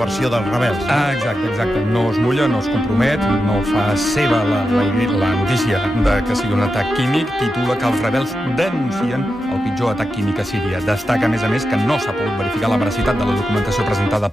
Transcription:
\new Staff \with { instrumentName = "Viola" } { \time 3/4 \key g \minor \tempo 4 = 115 g16 ees'16 g16 ees'16 f'16 g'16 f'16 d'16 c''16 d''16 ees'16 bes'16 | fis16 d'16 fis16 d'16 ees'16 fis'16 ees'16 c'16 d'16 c'16 bes16 a16 | g16 d'16 g16 d'16 ees'16 f'16 d'16 ees'16 f'16 ees'16 d'16 c'16 | \key c \minor b16 d'16 b16 d'16 ees'16 g'16 f'16 ees'16 f'16 ees'16 d'16 c'16 |
b16 f'16 b16 f'16 g'16 aes'16 g'16 ees'16 g'16 aes'16 f'16 g'16 | c'16 ees'16 c'16 ees'16 f16 c'16 f16 c'16 g16 b16 g16 b16 | c'4 d'16 f'16 ees'16 f'16 g'16 aes'16 ees'16 f'16 | c'16 ees'16 f'16 aes'16 c'16 g'16 f'16 aes'16 bes'16 g'16 f'16 ees'16 |
b16 d'16 f'16 aes'16 b16 g'16 f'16 aes'16 b'16 g'16 f'16 d'16 | }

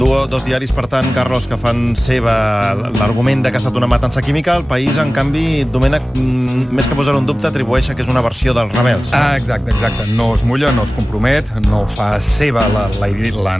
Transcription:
<<
  \new Staff \with { instrumentName = "Fingered electric bass" } { \clef bass \time 6/8 \key gis \phrygian \tempo 4. = 62 a,,8 a,,16 r16 a,,16 r16 fis,8 fis,,4 | b,,8 gis,,16 r16 b,8 b,,16 r16 gis,4 | a,,8 cis,16 r16 cis,16 r16 a,8 a,,4 | b,,8 gis,,16 r16 b,8 b,,16 r16 gis,4 |
dis,8 dis,16 r16 dis,16 r16 b,8 b,,4 | b,,8 r16 b,,8 r16 b,,8. gis,,8 r16 | a,,8 r16 a,,8 r16 a,,8. fis,,8 r16 | }
  \new DrumStaff \with { instrumentName = "Drums" } \drummode { \time 6/8 <hh bd>8 hh8 <hh bd>8 <hh sn>8 hh8 hh8 | <hh bd>8 hh8 hh8 <hh sn>8 hh8 hh8 | <hh bd>8 hh8 hh8 <hh sn>8 hh8 hh8 | <hh bd>8 hh8 hh8 <hh sn>8 hh8 hh8 |
<hh bd>8 hh8 <hh bd>8 <hh sn>8 hh8 hh8 | <cymc bd>8 hh8 <hh bd>8 <hh sn>8 hh8 hh8 | <hh bd>8 hh8 <hh bd>8 <hh sn>8 hh8 hh8 | }
>>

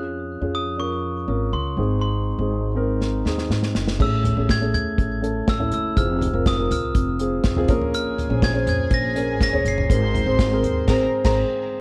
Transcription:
<<
  \new Staff \with { instrumentName = "Glockenspiel" } { \time 4/4 \key aes \mixolydian \tempo 4 = 122 r4 ees'''8 des'''4. c'''4 | c'''2. r4 | e'''4 gis'''8 gis'''4. e'''8 e'''8 | f'''4 ees'''8 f'''2 r8 |
f'''4 aes'''8 aes'''8 bes'''4 bes'''8 c''''8~ | c''''2. r4 | }
  \new Staff \with { instrumentName = "Violin section" } { \time 4/4 \key aes \mixolydian r1 | r1 | r1 | r1 |
<aes' aes''>1 | <c'' c'''>2 <bes' bes''>8 r16 <bes' bes''>8 r8. | }
  \new Staff \with { instrumentName = "Grand piano" } { \time 4/4 \key aes \mixolydian <des' f' aes'>8 r16 <des' f' aes'>8 r16 <des' f' bes'>8. r16 <des' f' bes'>4 <c' ees' aes'>8~ | <c' ees' aes'>8 r16 <c' ees' aes'>8 r16 <c' ees' bes'>8. r16 <c' ees' aes'>4 r8 | <a cis' gis'>8 r16 <a cis' gis'>16 r16 <a cis' gis'>4 r16 <a cis' a'>8 r16 <a cis' e'>8 r16 | <c' f' aes'>8 r16 <c' f' bes'>16 r16 <c' f' bes'>4 r16 <c' f' aes'>8 r16 <c' f' aes'>16 <des' aes' bes'>8~ |
<des' aes' bes'>8 r16 <des' aes' c''>16 r16 <des' aes' c''>4 r16 <des' aes' bes'>8 r16 <des' aes' des''>8 r16 | <c' aes' bes'>8 r16 <c' aes' c''>16 r16 <c' aes' bes'>8. <c' aes' c''>8 r16 <c' aes' c''>8 r8. | }
  \new Staff \with { instrumentName = "Grand piano" } { \clef bass \time 4/4 \key aes \mixolydian r2. r8 aes,8~ | aes,4 r2. | a,4. r2 r8 | r2. r8 bes,8~ |
bes,4 r2. | aes,4. r2 r8 | }
  \new Staff \with { instrumentName = "Upright bass" } { \clef bass \time 4/4 \key aes \mixolydian f,8. f,4.~ f,16 aes,,8 des,8 aes,,8~ | aes,,8. aes,,4.~ aes,,16 ees,8 aes,8 ges,,8 | a,,8. a,,8. e,8 a,,4 a,,8 ges,,8 | f,,8. f,,8. c,8 f,,4 f,,8 bes,,8~ |
bes,,8. bes,,8. f,8 bes,,4 f,,8 ges,,8 | aes,,8. aes,,8. ees,8 aes,,8 r16 aes,,8 r8. | }
  \new DrumStaff \with { instrumentName = "Drums" } \drummode { \time 4/4 r4 r4 r4 r4 | r4 r4 sn8 sn16 sn16 sn16 sn16 sn16 sn16 | <cymc bd>8 <hh tomfh>8 <hh bd sn>8 <hh tomfh>8 <hh bd>8 hh8 <hh bd sn>16 tomfh16 hh8 | <hh bd>8 <hh tomfh>8 <hh bd sn>8 <hh tomfh>8 <hh bd>8 hh8 <hh bd sn>16 tomfh16 <hh bd>16 tomfh16 |
hh8 <hh tomfh>8 <hh bd sn>8 <hh tomfh>8 <hh bd>8 hh8 <hh bd sn>16 tomfh16 hh16 tomfh16 | <hh bd>8 <hh tomfh>8 <hh bd sn>8 <hh tomfh>8 <cymc bd sn>8. <cymc bd sn>16 r4 | }
>>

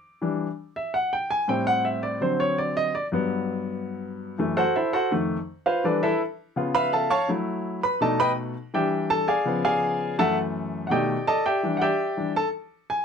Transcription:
<<
  \new Staff \with { instrumentName = "Grand piano" } { \time 4/4 \key e \minor \tempo 4 = 166 r2 e''8 fis''8 g''8 gis''8 | g''8 fis''8 e''8 d''8 c''8 cis''8 d''8 dis''8 | d''8 r2. r8 | r8 <fis' a' c'' fis''>8 <e' a' c'' e''>8 <fis' a' c'' fis''>8 r4. <f' b' c'' f''>8 |
<a' b' d''>8 <e' a' b' e''>8 r4. <b' e'' eis'' b''>8 <a' e'' eis'' a''>8 <cis'' eis'' a'' cis'''>8 | r4. <b' b''>8 <a' d'' dis'' a''>8 <b' dis'' g'' b''>8 r4 | <g' d'' e'' g''>4 <a' a''>8 <gis' d'' f'' gis''>4 <gis' d'' eis'' gis''>4. | <a' e'' fis'' a''>8 r4. <g' d'' dis'' fis'' g''>4 <a' d'' dis'' a''>8 <g' d'' e'' g''>8~ |
<g' d'' e'' g''>8 <g' d'' e'' fis'' g''>4. <a' a''>8 r4 gis''8 | }
  \new Staff \with { instrumentName = "Grand piano" } { \clef bass \time 4/4 \key e \minor r8 <e g d'>8 r2. | <a, g c'>2 <d fis c'>2 | r8 <g, fis b>2.~ <g, fis b>8 | <fis, e a>8 r4. <f, ees a>8 r4. |
<e g d'>8 r4. <cis b eis'>4. r8 | <fis a e'>4. r8 <b, a dis'>4. r8 | <e g d'>4. r8 <cis eis b>2 | <fis, e a>2 <b, dis a>8 r4. |
<e g d'>8 r4 <e g d'>8 r2 | }
>>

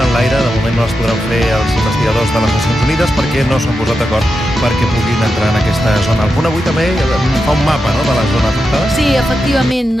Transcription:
<<
  \new Staff \with { instrumentName = "Lead electric guitar" } { \time 4/4 \key d \lydian \tempo 4 = 172 <e' e''>8 <e' e''>4 r2 r8 | <fis' fis''>4 <b' b''>4 <a' a''>4 <gis' gis''>8 <a' a''>8~ | <a' a''>4. r2 r8 | <gis' gis''>4 <b' b''>4 <gis' gis''>4 <fis' fis''>4 |
<e' e''>8 <e' e''>4 r2 r8 | <g' g''>8. <fis' fis''>16 <e' e''>8. <d' d''>8. <e' e''>8 <e' e''>8 <d' d''>8 | <e' e''>8. <fis' fis''>16 <e' e''>2 r4 | }
  \new Staff \with { instrumentName = "Distorted electric guitar" } { \clef bass \time 4/4 \key d \lydian <a, e a>4. <a, e a>4. <a, e a>4 | <d a d'>4. <d a d'>4. <d a d'>4 | <d a d'>4. <d a d'>4. <d a d'>4 | <e, b, e>4. <e, b, e>4. <e, b, e>4 |
<e, b, e>4. <e, b, e>4. <e, b, e>4 | <c g c'>4. <c g c'>4. <c g c'>4 | <c g c'>4. <c g c'>4. <c g c'>4 | }
  \new Staff \with { instrumentName = "Overdriven electric guitar" } { \clef bass \time 4/4 \key d \lydian <a, e a>8 <a, e a>8 <a, e a>8 <a, e a>8 <a, e a>8 <a, e a>8 <a, e a>8 <a, e a>8 | <d a d'>8 <d a d'>8 <d a d'>8 <d a d'>8 <d a d'>8 <d a d'>8 <d a d'>8 <d a d'>8 | <d a d'>8 <d a d'>8 <d a d'>8 <d a d'>8 <d a d'>8 <d a d'>8 <d a d'>8 <d a d'>8 | <e, b, e>8 <e, b, e>8 <e, b, e>8 <e, b, e>8 <e, b, e>8 <e, b, e>8 <e, b, e>8 <e, b, e>8 |
<e, b, e>8 <e, b, e>8 <e, b, e>8 <e, b, e>8 <e, b, e>8 <e, b, e>8 <e, b, e>8 <e, b, e>8 | <c g c'>8 <c g c'>8 <c g c'>8 <c g c'>8 <c g c'>8 <c g c'>8 <c g c'>8 <c g c'>8 | <c g c'>8 <c g c'>8 <c g c'>8 <c g c'>8 <c g c'>8 <c g c'>8 <c g c'>8 <c g c'>8 | }
  \new Staff \with { instrumentName = "Overdriven electric guitar" } { \clef bass \time 4/4 \key d \lydian <a, e a>8 <a, e a>8 <a, e a>8 <a, e a>8 <a, e a>8 <a, e a>8 <a, e a>8 <a, e a>8 | <d a d'>8 <d a d'>8 <d a d'>8 <d a d'>8 <d a d'>8 <d a d'>8 <d a d'>8 <d a d'>8 | <d a d'>8 <d a d'>8 <d a d'>8 <d a d'>8 <d a d'>8 <d a d'>8 <d a d'>8 <d a d'>8 | <e, b, e>8 <e, b, e>8 <e, b, e>8 <e, b, e>8 <e, b, e>8 <e, b, e>8 <e, b, e>8 <e, b, e>8 |
<e, b, e>8 <e, b, e>8 <e, b, e>8 <e, b, e>8 <e, b, e>8 <e, b, e>8 <e, b, e>8 <e, b, e>8 | <c g c'>8 <c g c'>8 <c g c'>8 <c g c'>8 <c g c'>8 <c g c'>8 <c g c'>8 <c g c'>8 | <c g c'>8 <c g c'>8 <c g c'>8 <c g c'>8 <c g c'>8 <c g c'>8 <c g c'>8 <c g c'>8 | }
  \new Staff \with { instrumentName = "Picked electric bass" } { \clef bass \time 4/4 \key d \lydian a,,8 a,,8 a,,8 a,,8 a,,8 a,,8 a,,8 a,,8 | d,8 d,8 d,8 d,8 d,8 d,8 d,8 d,8 | d,8 d,8 d,8 d,8 d,8 d,8 d,8 d,8 | e,,8 e,,8 e,,8 e,,8 e,,8 e,,8 e,,8 e,,8 |
e,,8 e,,8 e,,8 e,,8 e,,8 e,,8 e,,8 b,,8 | c,8 c,8 c,8 c,8 c,8 c,8 c,8 c,8 | c,8 c,8 c,8 c,8 c,8 c,8 c,8 c,8 | }
  \new DrumStaff \with { instrumentName = "Drums" } \drummode { \time 4/4 <hho bd>8. bd16 <hho sn>8 bd16 bd16 <hho bd>4 <hho sn>4 | <hho bd>8. bd16 <hho sn>8 bd16 bd16 <hho bd>4 <hho sn>4 | <hho bd>8. bd16 <hho sn>8 bd16 bd16 <hho bd>4 <hho sn>4 | <cymc bd>8. bd16 <hho sn>8 bd16 bd16 <hho bd>4 <hho sn>4 |
<hho bd>8. bd16 <hho sn>8 bd16 bd16 <hho bd>4 <hho sn>4 | <hho bd>8. bd16 <hho sn>8 bd16 bd16 <hho bd>4 <hho sn>4 | <hho bd>8. bd16 <hho sn>8 bd16 bd16 <hho bd>4 sn8 sn8 | }
>>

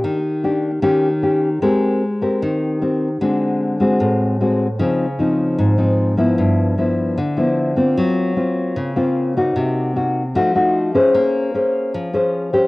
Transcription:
\new Staff \with { instrumentName = "Nylon-string guitar" } { \time 4/4 \key ees \major \tempo 4 = 151 << { <bes d' g'>8 r8 <bes d' g'>8 r8 <bes des' g'>8 r8 <bes des' g'>8 r8 | \key aes \major <c' g' bes'>4 r8 <c' g' bes'>4. <c' g' bes'>8 r8 | <gis c' fis'>4. <gis c' fis'>4. <gis c' fis'>8 r8 | <f c' ees'>8 r8 <f c' ees'>4. <f c' ees'>4 <f ces' fes'>8~ |
<f ces' fes'>4 <f b e'>4 r8 <f b e'>4 <bes c' f'>8~ | <bes c' f'>4 <bes c' f'>4. <bes c' f'>4 <bes ees' ges'>8~ | <bes ees' ges'>4 <bes ees' ges'>8 r8 <a ees' ges'>8 <a ees' ges'>4 <des' aes' c''>8~ | <des' aes' c''>4 <des' aes' c''>4. <des' aes' c''>4 <des' g' c''>8 | } \\ { ees2 ees2 | aes2 ees2 | d2 a,2 | des2 aes,2 |
g,2 d2 | ges2 des2 | c2 f2 | bes2 f2 | } >> }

